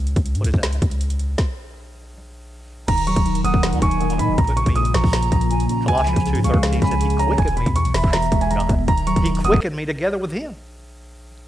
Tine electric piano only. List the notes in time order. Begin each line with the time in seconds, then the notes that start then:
2.88 D#3
3.07 F#3
3.26 D#3
3.44 A#3
3.63 D#3
3.82 D#4
4.01 D#3
4.19 D#5
4.38 A#2
4.57 C#3
4.76 A#2
4.95 F3
5.13 A#2
5.32 A#3
5.51 A#2
5.69 C#4
5.88 C#3
6.07 F3
6.26 C#3
6.44 G#3
6.63 C#3
6.82 C#4
7.01 C#3
7.19 C#5
7.38 E2
7.57 B2
7.76 E2
7.94 E3
8.13 E2
8.32 G#3
8.51 E2
8.69 B3
8.88 D#3
9.07 F#3
9.26 D#3
9.44 A#3